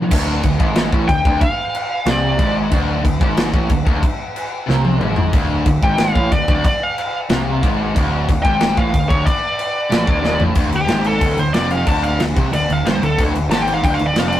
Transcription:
0.02 distorted electric guitar A#2 F3
0.10 picked electric bass D1, distorted electric guitar D2, kick, crash
0.43 picked electric bass D1, distorted electric guitar D2, kick, crash
0.59 picked electric bass G#1, distorted electric guitar G#2, kick
0.75 snare, crash
0.92 picked electric bass A1, distorted electric guitar A2, kick
1.08 picked electric bass D1, distorted electric guitar D2, lead electric guitar G5, kick, crash
1.25 picked electric bass D1, distorted electric guitar D2, kick
1.41 lead electric guitar F5, kick, crash
1.74 crash
2.06 picked electric bass C2, distorted electric guitar C3, lead electric guitar D5, snare, crash
2.39 picked electric bass G#1, distorted electric guitar G#2, kick, crash
2.71 picked electric bass D1, distorted electric guitar D2, kick, crash
3.05 picked electric bass D1, distorted electric guitar D2, kick, crash
3.21 picked electric bass G#1, distorted electric guitar G#2, kick
3.37 snare, crash
3.53 picked electric bass A1, distorted electric guitar A2, kick
3.69 picked electric bass D1, distorted electric guitar D2, kick, crash
3.85 picked electric bass D1, distorted electric guitar D2, kick
4.03 kick, crash
4.36 crash
4.67 picked electric bass C2, distorted electric guitar C3, snare
4.85 high tom
5.00 picked electric bass G#1, distorted electric guitar G#2, mid tom
5.16 floor tom
5.33 picked electric bass D1, distorted electric guitar D2, kick, crash
5.66 picked electric bass D1, distorted electric guitar D2, kick, crash
5.83 picked electric bass G#1, distorted electric guitar G#2, lead electric guitar G5, kick
5.98 lead electric guitar F5, snare, crash
6.15 picked electric bass A1, distorted electric guitar A2, kick
6.32 picked electric bass D1, distorted electric guitar D2, lead electric guitar D5, kick, crash
6.48 picked electric bass D1, distorted electric guitar D2, kick
6.65 lead electric guitar D5, kick, crash
6.83 lead electric guitar F5
6.98 crash
7.29 picked electric bass C2, distorted electric guitar C3, snare, crash
7.62 picked electric bass G#1, distorted electric guitar G#2, kick, crash
7.94 picked electric bass D1, distorted electric guitar D2, kick, crash
8.28 picked electric bass D1, distorted electric guitar D2, kick, crash
8.43 picked electric bass G#1, distorted electric guitar G#2, lead electric guitar G5, kick
8.60 snare, crash
8.76 picked electric bass A1, distorted electric guitar A2, lead electric guitar F5, kick
8.93 picked electric bass D1, distorted electric guitar D2, kick, crash
9.09 picked electric bass D1, distorted electric guitar D2, lead electric guitar C#5, kick
9.25 lead electric guitar D5, kick, crash
9.59 crash
9.90 picked electric bass A1, distorted electric guitar A2, snare, crash
10.07 picked electric bass D1, distorted electric guitar D2, kick
10.22 picked electric bass D#1, distorted electric guitar D#2, snare
10.38 picked electric bass A1, distorted electric guitar A2, floor tom
10.55 picked electric bass D1, distorted electric guitar D2, kick, crash
10.71 picked electric bass D1, distorted electric guitar D2, crash
10.76 lead electric guitar G4
10.87 picked electric bass G#1, distorted electric guitar G#2, snare, crash
11.04 lead electric guitar A4, crash
11.21 picked electric bass D1, distorted electric guitar D2, kick, crash
11.37 picked electric bass D1, distorted electric guitar D2, lead electric guitar C5, crash
11.53 picked electric bass F1, distorted electric guitar F2, lead electric guitar D5, snare, crash
11.70 lead electric guitar F5, crash
11.87 picked electric bass D1, distorted electric guitar D2, lead electric guitar A5, kick, crash
12.03 lead electric guitar F5, crash
12.20 picked electric bass D1, distorted electric guitar D2, snare, crash
12.36 picked electric bass C2, distorted electric guitar C3, kick, crash
12.52 picked electric bass D1, distorted electric guitar D2, lead electric guitar D5, crash
12.69 picked electric bass D1, distorted electric guitar D2, lead electric guitar F5, crash
12.85 picked electric bass G1, distorted electric guitar G2, lead electric guitar C5, snare, crash
13.01 picked electric bass D1, distorted electric guitar D2, lead electric guitar A4, crash
13.18 picked electric bass D1, distorted electric guitar D2, kick, crash
13.35 picked electric bass D1, distorted electric guitar D2, crash
13.51 picked electric bass G#1, distorted electric guitar G#2, lead electric guitar A5, snare, crash
13.62 lead electric guitar G5
13.67 crash
13.74 lead electric guitar F5
13.83 picked electric bass D1, distorted electric guitar D2, lead electric guitar G5, kick, crash
13.94 lead electric guitar F5
13.99 picked electric bass D1, distorted electric guitar D2, crash
14.07 lead electric guitar D5
14.15 picked electric bass F1, distorted electric guitar F2, snare, crash
14.19 lead electric guitar F5
14.29 lead electric guitar D5, crash

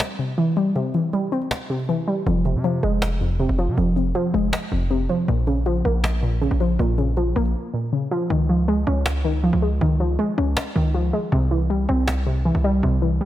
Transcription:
Already playing: synth pluck C3 E3 G3 C4
0.00 cajon slap
0.19 synth pluck C3, cajon slap
0.38 synth pluck E3, cajon slap
0.56 synth pluck G3, cajon slap
0.76 synth pluck C3, cajon slap
0.94 synth pluck E3, cajon slap
1.13 synth pluck G3, cajon slap
1.32 synth pluck C4, cajon slap
1.42 cajon slap
1.51 cajon slap
1.70 synth pluck C3, cajon slap
1.75 cajon slap
1.79 cajon slap
1.84 cajon slap
1.89 synth pluck E3, cajon slap
2.08 synth pluck G3
2.26 808-style bass F1, synth pluck F2, cajon slap
2.45 synth pluck C3, cajon slap
2.55 808-style bass C3
2.64 synth pluck F3, cajon slap
2.83 808-style bass F1, synth pluck G#3, cajon slap
3.02 cajon slap
3.21 synth pluck F2, cajon slap
3.40 synth pluck C3, cajon slap
3.49 808-style bass F1
3.58 synth pluck F3, cajon slap
3.68 808-style bass C3
3.77 808-style bass F1, synth pluck F2, cajon slap
3.96 synth pluck C3, cajon slap
4.15 synth pluck F3, cajon slap
4.34 808-style bass F1, synth pluck G#3, cajon slap
4.53 cajon slap
4.72 808-style bass F1, synth pluck F2, cajon slap
4.91 synth pluck C3, cajon slap
5.09 synth pluck F3, cajon slap
5.28 808-style bass A#1, synth pluck A#2, cajon slap
5.47 synth pluck C#3, cajon slap
5.66 synth pluck F3, cajon slap
5.85 808-style bass A#1, synth pluck A#3, cajon slap
6.04 cajon slap
6.23 synth pluck A#2, cajon slap
6.42 synth pluck C#3, cajon slap
6.51 808-style bass A#1
6.60 synth pluck F3, cajon slap
6.79 808-style bass A#1, synth pluck A#2, cajon slap
6.98 synth pluck C#3, cajon slap
7.17 synth pluck F3, cajon slap
7.36 808-style bass A#1, synth pluck A#3, cajon slap
7.45 cajon slap
7.74 synth pluck A#2
7.93 synth pluck C#3
8.11 synth pluck F3
8.30 808-style bass C#2, synth pluck D#3
8.49 synth pluck F3
8.68 synth pluck G#3
8.87 808-style bass C#2, synth pluck C#4
9.06 cajon slap
9.25 synth pluck D#3
9.44 synth pluck F3
9.53 808-style bass C#2
9.62 synth pluck G#3
9.81 808-style bass C#2, synth pluck D#3
10.00 synth pluck F3
10.19 synth pluck G#3
10.38 808-style bass C#2, synth pluck C#4
10.57 cajon slap
10.76 808-style bass C#2, synth pluck D#3
10.94 synth pluck F3
11.13 synth pluck G#3
11.32 808-style bass C2, synth pluck C3
11.51 synth pluck E3
11.70 synth pluck G3
11.89 808-style bass C2, synth pluck C4
12.08 cajon slap
12.27 synth pluck C3
12.45 synth pluck E3
12.55 808-style bass C2
12.64 synth pluck G3
12.83 808-style bass C2, synth pluck C3
13.02 synth pluck E3
13.21 synth pluck G3

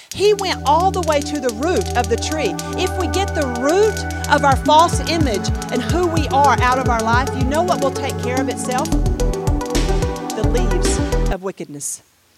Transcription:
0.11 analog synth pad E2 E3 D4 G4 F#5, closed hi-hat
0.25 closed hi-hat
0.39 closed hi-hat
0.53 closed hi-hat
0.67 closed hi-hat
0.80 closed hi-hat
0.94 closed hi-hat
1.03 closed hi-hat
1.08 closed hi-hat
1.12 closed hi-hat
1.22 closed hi-hat
1.35 closed hi-hat
1.49 closed hi-hat
1.63 closed hi-hat
1.77 closed hi-hat
1.81 closed hi-hat
1.86 closed hi-hat
1.90 closed hi-hat
1.95 closed hi-hat
2.00 closed hi-hat
2.04 closed hi-hat
2.18 closed hi-hat
2.32 closed hi-hat
2.45 closed hi-hat
2.59 closed hi-hat
2.73 closed hi-hat
2.87 closed hi-hat
3.00 closed hi-hat
3.14 closed hi-hat
3.28 closed hi-hat
3.42 closed hi-hat
3.56 closed hi-hat
3.69 closed hi-hat
3.83 closed hi-hat
3.85 closed hi-hat
3.88 closed hi-hat
3.90 closed hi-hat
3.92 closed hi-hat
3.95 closed hi-hat
3.97 closed hi-hat
4.11 closed hi-hat
4.24 closed hi-hat
4.38 closed hi-hat
4.52 analog synth pad F#2 A3 G#4, kick, closed hi-hat
4.66 synth pluck C#4, closed hi-hat
4.79 synth pluck F#4, closed hi-hat
4.93 synth pluck A4, kick, closed hi-hat
5.07 synth pluck G#4, closed hi-hat
5.21 synth pluck C#4, kick, closed hi-hat
5.23 closed hi-hat
5.25 closed hi-hat
5.28 closed hi-hat
5.30 closed hi-hat
5.32 synth pluck A4, closed hi-hat
5.34 closed hi-hat
5.48 kick, closed hi-hat
5.55 closed hi-hat
5.62 synth pluck G#4, closed hi-hat
5.69 closed hi-hat
5.76 synth pluck A4, closed hi-hat
5.89 kick, closed hi-hat
6.03 closed hi-hat
6.17 synth pluck C#4, kick, closed hi-hat
6.31 synth pluck F#4, closed hi-hat
6.44 synth pluck A4, closed hi-hat
6.58 synth pluck G#4, kick, closed hi-hat
6.63 closed hi-hat
6.67 closed hi-hat
6.72 synth pluck C#4, closed hi-hat
6.81 closed hi-hat
6.86 synth pluck A4, kick, closed hi-hat
7.00 closed hi-hat
7.13 synth pluck G#4, kick, closed hi-hat
7.27 synth pluck A4, closed hi-hat
7.41 kick, closed hi-hat
7.55 closed hi-hat
7.68 synth pluck C#4, closed hi-hat
7.72 closed hi-hat
7.75 closed hi-hat
7.79 synth pluck F#4, closed hi-hat
7.82 closed hi-hat
7.86 closed hi-hat
7.89 closed hi-hat
7.92 closed hi-hat
7.96 synth pluck A4, closed hi-hat
8.10 synth pluck C#5, closed hi-hat
8.23 synth pluck G#4, closed hi-hat
8.37 synth pluck C#4, closed hi-hat
8.51 closed hi-hat
8.65 synth pluck C#5, closed hi-hat
8.72 closed hi-hat
8.78 synth pluck E4, closed hi-hat
8.85 closed hi-hat
8.92 acid bass E1, analog synth pad E3 B3 D4 F#4 G4, synth pluck D4, closed hi-hat
9.06 synth pluck F#4, kick, closed hi-hat
9.20 acid bass E1, synth pluck B4, closed hi-hat
9.33 synth pluck G4, closed hi-hat
9.47 acid bass E1, synth pluck D4, kick, closed hi-hat
9.61 synth pluck B4, closed hi-hat
9.66 closed hi-hat
9.70 closed hi-hat
9.75 acid bass E1, snare, closed hi-hat
9.79 closed hi-hat
9.84 closed hi-hat
9.89 acid bass E1, synth pluck G4, closed hi-hat
10.02 synth pluck B4, kick, closed hi-hat
10.16 closed hi-hat
10.30 closed hi-hat
10.44 acid bass E1, synth pluck D4, kick, closed hi-hat
10.57 synth pluck F#4, closed hi-hat
10.71 synth pluck B4, closed hi-hat
10.85 acid bass B1, synth pluck G4, snare, closed hi-hat
10.99 synth pluck D4, kick
11.12 acid bass E1, analog synth pad E4, synth pluck B4, closed hi-hat
11.26 closed hi-hat

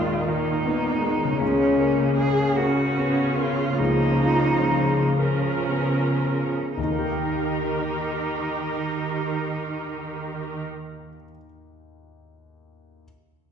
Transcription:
Already playing: grand piano D#2 A#2 F4 A#4, harp D#3, cello section D#3, viola section D#3 G#3, cello F4
0.28 viola section A#3, cello D#4, grand piano A#4
0.65 viola section A#3, grand piano B3
1.04 viola section G#3, grand piano A#4
1.24 harp C#3
1.28 harp A#3
1.32 harp C#4
1.37 cello C#4, harp A#4
1.41 grand piano C#2, viola section C#3 A#3, cello section C#3
1.80 grand piano A#4
2.17 grand piano C#3, cello G#4
2.56 viola section C#4, cello F#4, grand piano A#4
2.98 grand piano B3
3.36 cello F4, grand piano A#4
3.79 grand piano C#2, viola section F3 A#3, cello D#4
4.25 grand piano F4
4.71 grand piano C#3
5.19 viola section F3 A#4, cello C#4, grand piano A#4
5.70 grand piano B3
6.24 grand piano A#4
6.77 grand piano D#2, cello section D#3, harp D#3, cello D#4, viola section G4 A#4
6.84 grand piano D#3, harp A#3
6.91 grand piano A#3, harp D#4
6.98 grand piano G4, harp G4
7.05 grand piano A#4, harp A#4
7.12 grand piano G5, harp G5

